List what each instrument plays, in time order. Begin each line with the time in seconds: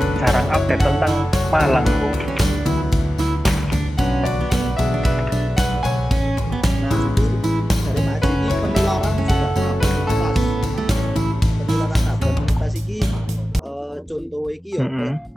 Already playing: picked electric bass F#1, grand piano F#3 A3 C#4 A4
0.00 grand piano D4 B4, floor tom, ride
0.16 steel-string acoustic guitar B3
0.26 picked electric bass F#1, steel-string acoustic guitar B3, grand piano F#4 C#5, kick, snare, ride, tambourine
0.53 picked electric bass F#1, grand piano E4 C#5, floor tom, ride, tambourine
0.69 steel-string acoustic guitar C#4
0.80 picked electric bass F#1, grand piano A4 F#5, kick, ride, tambourine
1.07 picked electric bass F#1, steel-string acoustic guitar E4, snare, ride, tambourine
1.33 picked electric bass F#1, grand piano F#4 C#5, kick, snare, ride, tambourine
1.49 floor tom
1.59 picked electric bass D2, grand piano F#3 B3 D4 E4 A4, floor tom, ride, tambourine
1.85 steel-string acoustic guitar D4, grand piano D4 B4, kick, ride, tambourine
2.13 floor tom, ride
2.28 steel-string acoustic guitar C#4
2.39 picked electric bass D2, steel-string acoustic guitar D4, kick, snare, ride, tambourine
2.65 picked electric bass D2, grand piano F#3 B3 E4, steel-string acoustic guitar E4, floor tom, ride, tambourine
2.92 picked electric bass D2, kick, ride, tambourine
3.18 picked electric bass D2, steel-string acoustic guitar E4, snare, ride, tambourine
3.45 picked electric bass D2, kick, snare, ride, tambourine
3.61 floor tom
3.72 picked electric bass D2, steel-string acoustic guitar D4, floor tom, ride, tambourine
3.98 picked electric bass B1, grand piano F#3 B3 D4 B4 F#5, steel-string acoustic guitar C#4, kick, ride, tambourine
4.23 grand piano F#4 D5, floor tom, ride
4.41 steel-string acoustic guitar B3
4.50 picked electric bass B1, steel-string acoustic guitar B3, grand piano B4 F#5, kick, snare, ride, tambourine
4.77 picked electric bass B1, grand piano F#3 B3 D4 G#4 E5, floor tom, ride, tambourine
4.94 steel-string acoustic guitar D4
5.03 picked electric bass B1, grand piano B4 E5, kick, ride, tambourine
5.32 picked electric bass B1, steel-string acoustic guitar D4, ride, tambourine
5.57 picked electric bass B1, grand piano B4 F#5, kick, snare, ride, tambourine
5.83 picked electric bass B1, grand piano C#5 G#5, floor tom, ride, tambourine
6.11 picked electric bass A1, steel-string acoustic guitar C#4, kick, ride, tambourine
6.37 floor tom, ride
6.52 steel-string acoustic guitar B3
6.63 picked electric bass A1, steel-string acoustic guitar C#4, kick, snare, ride, tambourine
6.90 picked electric bass A1, grand piano G#3 B3 C#4, steel-string acoustic guitar E4, floor tom, ride, tambourine
7.17 picked electric bass A1, kick, ride
7.44 picked electric bass A1, steel-string acoustic guitar E4, ride, tambourine
7.70 picked electric bass A1, kick, snare, ride, tambourine
7.85 floor tom
7.96 picked electric bass A1, steel-string acoustic guitar C#4, floor tom, ride, tambourine
8.22 picked electric bass F#1, grand piano F#3 A3 C#4 F#4 B4, steel-string acoustic guitar C#4, kick, ride, tambourine
8.48 grand piano E4 C#5, floor tom, ride, tambourine
8.65 steel-string acoustic guitar B3
8.75 picked electric bass F#1, steel-string acoustic guitar B3, grand piano A4 E5, kick, snare, ride, tambourine
9.03 picked electric bass F#1, floor tom, ride, tambourine
9.18 steel-string acoustic guitar C#4
9.28 picked electric bass F#1, grand piano A4 F#5, kick, ride, tambourine
9.55 picked electric bass F#1, grand piano F#3 A3 C#4, steel-string acoustic guitar C#4, ride, tambourine
9.80 picked electric bass F#1, grand piano F#4 B4, kick, snare, ride, tambourine
10.07 picked electric bass A1, grand piano E3 A3 C#4 A4, floor tom, ride, tambourine
10.36 steel-string acoustic guitar B3, kick, ride, tambourine
10.63 floor tom, ride, tambourine
10.78 steel-string acoustic guitar A3
10.89 picked electric bass A1, grand piano E3 A3 C#4, steel-string acoustic guitar C#4, kick, snare, ride, tambourine
11.16 picked electric bass A1, steel-string acoustic guitar E4, floor tom, ride, tambourine
11.42 picked electric bass A1, kick, ride, tambourine
11.68 picked electric bass A1, steel-string acoustic guitar E4, snare, ride, tambourine
11.95 picked electric bass A1, kick, snare, tambourine
12.21 picked electric bass A1, steel-string acoustic guitar C#4, mid tom, tambourine
12.37 floor tom
12.48 picked electric bass A1, kick, closed hi-hat
12.75 closed hi-hat
13.02 picked electric bass A1, kick, snare, closed hi-hat
13.28 picked electric bass A1, closed hi-hat
13.55 picked electric bass A1, kick, closed hi-hat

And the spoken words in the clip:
jarang update tentang Malang, Bu. Nah, ini dari Pak Haji ini penularan sudah tahap komunitas. Penularan tahap komunitas iki eh, contoh iki ya Mm-mm.